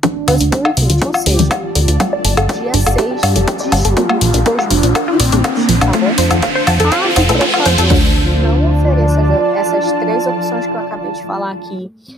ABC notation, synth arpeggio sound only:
X:1
M:4/4
L:1/16
Q:1/4=122
K:Dm
V:1 name="Synth arpeggio sound"
D D A F d A f F d D A, F D D A F | g d a A g G D A G G d A g d a A | B B, F, D B, B, F D B F d D B B, F, D | F F c A f c a A f F C A F F c A |
D2 z12 z2 | z16 |]